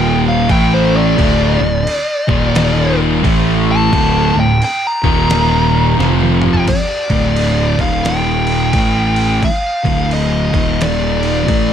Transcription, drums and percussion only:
0.49 kick loud
0.49 crash medium
1.18 kick loud
1.18 crash medium
1.87 crash medium
2.29 kick loud
2.55 snare loud
2.55 crash medium
3.24 kick loud
3.24 crash medium
3.93 kick loud
3.93 crash medium
4.62 crash medium
5.04 kick loud
5.30 snare loud
5.30 crash medium
6.00 snare medium
6.20 high tom medium
6.42 mid tom loud
6.54 floor tom medium
6.68 kick loud
6.68 crash loud
6.68 crash medium
7.10 kick loud
7.10 crash medium
7.36 crash medium
7.79 kick loud
7.79 crash medium
8.05 snare loud
8.05 crash medium
8.47 crash medium
8.73 kick loud
8.73 crash medium
9.16 crash medium
9.43 kick loud
9.43 crash medium
9.85 kick loud
9.85 crash medium
10.11 crash medium
10.54 kick loud
10.54 crash medium
10.81 snare loud
10.81 crash medium
11.23 crash medium
11.48 kick loud
11.48 crash medium

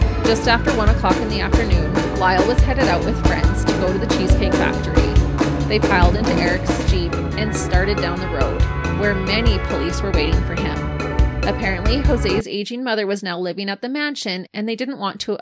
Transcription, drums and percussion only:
0.01 kick medium
0.01 crash medium
0.24 snare loud
0.24 clap medium
0.24 closed hi-hat medium
0.43 closed hi-hat medium
0.67 snare loud
0.67 clap medium
0.67 closed hi-hat medium
0.87 kick loud
0.87 closed hi-hat medium
1.10 snare loud
1.10 clap loud
1.10 closed hi-hat medium
1.30 closed hi-hat medium
1.53 kick medium
1.53 snare loud
1.53 clap medium
1.53 closed hi-hat medium
1.72 kick loud
1.72 closed hi-hat loud
1.96 snare loud
1.96 clap medium
1.96 closed hi-hat medium
2.16 closed hi-hat medium
2.39 snare loud
2.39 clap loud
2.39 closed hi-hat medium
2.58 kick loud
2.58 closed hi-hat medium
2.81 snare loud
2.81 clap loud
2.81 closed hi-hat medium
3.01 closed hi-hat medium
3.24 kick medium
3.24 snare loud
3.24 clap medium
3.24 closed hi-hat medium
3.44 kick loud
3.44 closed hi-hat loud
3.67 snare loud
3.67 clap loud
3.67 closed hi-hat medium
3.87 closed hi-hat medium
4.10 snare loud
4.10 clap medium
4.10 closed hi-hat medium
4.29 kick loud
4.29 closed hi-hat loud
4.53 snare loud
4.53 clap loud
4.53 closed hi-hat medium
4.73 closed hi-hat medium
4.96 kick loud
4.96 snare loud
4.96 clap medium
4.96 closed hi-hat medium
5.16 kick loud
5.16 closed hi-hat loud
5.39 snare loud
5.39 clap loud
5.39 closed hi-hat medium
5.60 closed hi-hat medium
5.83 snare loud
5.83 clap loud
5.83 closed hi-hat medium
6.02 kick loud
6.02 snare medium
6.25 snare medium
6.25 clap loud
6.36 snare medium
6.46 snare medium
6.68 snare loud
6.68 clap loud
6.79 snare medium
6.88 kick loud
6.88 closed hi-hat medium
7.12 cross-stick loud
7.12 closed hi-hat medium
7.31 closed hi-hat medium
7.55 cross-stick medium
7.55 closed hi-hat medium
7.73 kick loud
7.73 closed hi-hat medium
7.98 cross-stick loud
7.98 closed hi-hat medium
8.16 closed hi-hat medium
8.41 kick medium
8.41 cross-stick loud
8.41 closed hi-hat medium
8.60 kick medium
8.60 closed hi-hat medium
8.84 cross-stick loud
8.84 closed hi-hat medium
9.03 closed hi-hat medium
9.27 cross-stick medium
9.27 closed hi-hat medium
9.46 kick loud
9.46 closed hi-hat medium
9.70 cross-stick loud
9.70 closed hi-hat medium
9.89 closed hi-hat medium
10.14 kick medium
10.14 cross-stick loud
10.14 closed hi-hat medium
10.33 kick medium
10.33 closed hi-hat medium
10.57 cross-stick loud
10.57 closed hi-hat medium
10.76 closed hi-hat medium
10.99 cross-stick loud
10.99 closed hi-hat medium
11.19 kick loud
11.19 closed hi-hat medium
11.43 cross-stick loud
11.43 closed hi-hat medium
11.62 closed hi-hat medium
11.85 kick medium
11.85 cross-stick loud
11.85 closed hi-hat medium
12.05 kick medium
12.05 closed hi-hat medium
12.29 cross-stick loud
12.29 closed hi-hat medium

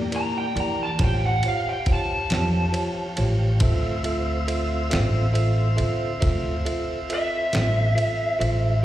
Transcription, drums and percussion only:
0.12 ride medium
0.57 ride medium
0.99 kick loud
0.99 snare soft
0.99 ride medium
1.43 ride medium
1.86 kick medium
1.86 ride medium
2.30 snare loud
2.30 ride medium
2.74 ride medium
3.17 ride medium
3.60 kick loud
3.60 ride medium
4.04 ride medium
4.48 ride medium
4.91 snare loud
4.91 ride medium
5.35 ride medium
5.78 ride medium
6.22 kick loud
6.22 snare soft
6.22 ride medium
6.66 ride medium
7.10 ride medium
7.53 snare loud
7.53 ride medium
7.98 ride medium
8.41 ride medium

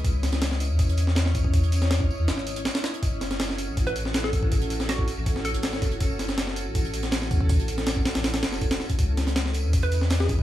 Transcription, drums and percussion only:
0.04 kick loud
0.04 open hi-hat medium
0.04 tambourine medium
0.23 snare soft
0.23 open hi-hat medium
0.23 tambourine medium
0.32 snare medium
0.32 closed hi-hat soft
0.41 snare loud
0.41 open hi-hat medium
0.41 tambourine medium
0.51 snare medium
0.51 snare soft
0.60 open hi-hat medium
0.60 tambourine medium
0.79 kick loud
0.79 open hi-hat medium
0.79 tambourine medium
0.89 closed hi-hat soft
0.97 open hi-hat medium
0.97 tambourine medium
1.07 snare soft
1.15 snare loud
1.15 open hi-hat medium
1.15 tambourine medium
1.26 snare medium
1.35 kick loud
1.35 open hi-hat medium
1.35 tambourine medium
1.44 kick loud
1.54 kick loud
1.54 open hi-hat medium
1.54 tambourine medium
1.64 closed hi-hat soft
1.72 open hi-hat medium
1.72 tambourine medium
1.82 snare medium
1.82 closed hi-hat soft
1.90 snare loud
1.90 open hi-hat medium
1.90 tambourine medium
2.00 kick loud
2.00 snare soft
2.11 tambourine medium
2.28 snare loud
2.28 open hi-hat medium
2.28 tambourine medium
2.38 snare soft
2.46 open hi-hat medium
2.46 tambourine medium
2.56 closed hi-hat soft
2.65 snare loud
2.65 open hi-hat medium
2.65 tambourine medium
2.75 snare loud
2.75 open hi-hat medium
2.84 snare loud
2.84 open hi-hat medium
2.84 tambourine medium
2.94 closed hi-hat soft
3.03 kick loud
3.03 open hi-hat medium
3.03 tambourine loud
3.21 snare medium
3.21 open hi-hat medium
3.21 tambourine medium
3.31 snare medium
3.31 closed hi-hat soft
3.39 snare loud
3.39 open hi-hat medium
3.39 tambourine medium
3.49 snare soft
3.49 snare medium
3.58 open hi-hat medium
3.58 tambourine medium
3.77 kick loud
3.77 open hi-hat medium
3.77 tambourine medium
3.87 closed hi-hat soft
3.96 open hi-hat medium
3.96 tambourine medium
4.05 snare soft
4.14 snare loud
4.14 open hi-hat medium
4.14 tambourine medium
4.24 snare medium
4.33 kick loud
4.33 open hi-hat medium
4.33 tambourine medium
4.43 kick loud
4.52 kick loud
4.52 open hi-hat medium
4.52 tambourine medium
4.62 closed hi-hat soft
4.70 open hi-hat medium
4.70 tambourine medium
4.80 snare medium
4.80 closed hi-hat soft
4.89 snare loud
4.89 open hi-hat medium
4.89 tambourine medium
4.99 kick loud
4.99 snare soft
5.08 open hi-hat medium
5.08 tambourine medium
5.26 kick loud
5.26 open hi-hat medium
5.26 tambourine medium
5.36 snare soft
5.45 open hi-hat medium
5.45 tambourine medium
5.54 closed hi-hat soft
5.63 snare loud
5.63 open hi-hat medium
5.63 tambourine medium
5.73 snare soft
5.82 kick loud
5.82 snare loud
5.82 open hi-hat medium
5.82 tambourine medium
5.92 closed hi-hat soft
6.00 kick loud
6.00 open hi-hat medium
6.00 tambourine medium
6.19 snare soft
6.19 open hi-hat medium
6.19 tambourine medium
6.28 snare medium
6.28 closed hi-hat soft
6.38 snare loud
6.38 open hi-hat medium
6.38 tambourine medium
6.47 snare soft
6.47 snare medium
6.56 open hi-hat medium
6.56 tambourine medium
6.75 kick loud
6.75 open hi-hat medium
6.75 tambourine medium
6.85 closed hi-hat soft
6.94 open hi-hat medium
6.94 tambourine medium
7.03 snare soft
7.03 closed hi-hat soft
7.12 snare loud
7.12 open hi-hat medium
7.12 tambourine medium
7.22 snare medium
7.31 kick loud
7.31 open hi-hat medium
7.31 tambourine medium
7.41 kick loud
7.49 kick loud
7.49 open hi-hat medium
7.49 tambourine medium
7.60 closed hi-hat soft
7.68 open hi-hat medium
7.68 tambourine medium
7.78 snare medium
7.78 closed hi-hat soft
7.86 snare loud
7.86 open hi-hat medium
7.86 tambourine loud
7.96 kick medium
7.96 snare soft
8.05 snare loud
8.05 open hi-hat medium
8.05 tambourine medium
8.15 snare loud
8.15 open hi-hat medium
8.24 snare loud
8.24 open hi-hat medium
8.24 tambourine loud
8.34 snare loud
8.34 open hi-hat medium
8.43 snare loud
8.43 snare medium
8.43 open hi-hat medium
8.43 tambourine medium
8.47 snare medium
8.47 tambourine medium
8.52 snare soft
8.52 snare medium
8.52 tambourine medium
8.61 kick medium
8.61 open hi-hat medium
8.61 tambourine medium
8.71 snare loud
8.71 open hi-hat medium
8.80 snare soft
8.80 tambourine medium
8.89 kick medium
8.89 closed hi-hat soft
8.89 open hi-hat medium
8.99 kick loud
8.99 open hi-hat medium
8.99 tambourine medium
9.17 snare soft
9.17 open hi-hat medium
9.17 tambourine medium
9.27 snare medium
9.27 closed hi-hat soft
9.36 snare loud
9.36 open hi-hat medium
9.36 tambourine medium
9.46 snare soft
9.46 snare medium
9.54 open hi-hat medium
9.54 tambourine medium
9.73 kick loud
9.73 open hi-hat medium
9.73 tambourine medium
9.82 closed hi-hat soft
9.91 open hi-hat medium
9.91 tambourine medium
10.01 snare soft
10.10 snare loud
10.10 open hi-hat medium
10.10 tambourine medium
10.20 snare medium
10.28 kick loud
10.28 open hi-hat medium
10.28 tambourine medium
10.39 kick loud

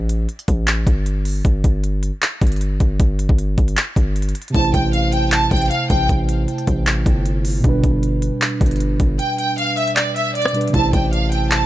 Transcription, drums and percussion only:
0.09 closed hi-hat medium
0.29 closed hi-hat medium
0.39 closed hi-hat medium
0.48 kick medium
0.48 closed hi-hat medium
0.67 clap loud
0.67 closed hi-hat medium
0.87 kick medium
0.87 closed hi-hat medium
1.06 closed hi-hat medium
1.25 open hi-hat medium
1.45 kick loud
1.45 closed hi-hat medium
1.64 kick medium
1.64 closed hi-hat medium
1.84 closed hi-hat medium
2.03 closed hi-hat medium
2.22 clap loud
2.22 closed hi-hat medium
2.42 kick medium
2.42 closed hi-hat medium
2.47 closed hi-hat medium
2.52 closed hi-hat medium
2.56 closed hi-hat medium
2.61 closed hi-hat medium
2.80 kick loud
2.80 closed hi-hat medium
3.00 kick loud
3.00 closed hi-hat medium
3.19 closed hi-hat medium
3.29 kick loud
3.38 closed hi-hat medium
3.58 kick loud
3.58 closed hi-hat medium
3.68 closed hi-hat medium
3.77 clap loud
3.77 closed hi-hat medium
3.96 kick medium
3.96 closed hi-hat medium
4.16 closed hi-hat medium
4.22 closed hi-hat medium
4.29 closed hi-hat medium
4.35 closed hi-hat medium
4.35 open hi-hat medium
4.42 closed hi-hat medium
4.48 closed hi-hat medium
4.54 kick loud
4.54 closed hi-hat medium
4.74 kick medium
4.74 closed hi-hat medium
4.93 closed hi-hat medium
5.12 closed hi-hat medium
5.32 clap loud
5.32 closed hi-hat medium
5.51 kick medium
5.51 closed hi-hat medium
5.56 closed hi-hat medium
5.62 closed hi-hat medium
5.66 closed hi-hat medium
5.71 closed hi-hat medium
5.90 kick loud
5.90 closed hi-hat medium
6.09 kick loud
6.09 closed hi-hat medium
6.29 closed hi-hat medium
6.48 closed hi-hat medium
6.58 closed hi-hat medium
6.67 kick medium
6.67 closed hi-hat medium
6.87 clap loud
6.87 closed hi-hat medium
7.06 kick medium
7.06 closed hi-hat medium
7.26 closed hi-hat medium
7.45 open hi-hat medium
7.64 kick loud
7.64 closed hi-hat medium
7.84 kick medium
7.84 closed hi-hat medium
8.03 closed hi-hat medium
8.22 closed hi-hat medium
8.41 clap loud
8.41 closed hi-hat medium
8.61 kick medium
8.61 closed hi-hat medium
8.66 closed hi-hat medium
8.71 closed hi-hat medium
8.76 closed hi-hat medium
8.80 closed hi-hat medium
9.00 kick loud
9.00 closed hi-hat medium
9.19 closed hi-hat medium
9.38 closed hi-hat medium
9.58 closed hi-hat medium
9.77 closed hi-hat medium
9.87 closed hi-hat medium
9.96 clap loud
9.96 closed hi-hat medium
10.16 closed hi-hat medium
10.35 closed hi-hat medium
10.42 cross-stick loud
10.42 closed hi-hat medium
10.48 closed hi-hat medium
10.54 closed hi-hat medium
10.54 open hi-hat medium
10.61 closed hi-hat medium
10.68 closed hi-hat medium
10.74 kick loud
10.74 closed hi-hat medium
10.93 kick medium
10.93 closed hi-hat medium
11.13 closed hi-hat medium
11.32 closed hi-hat medium
11.51 clap loud
11.51 closed hi-hat medium

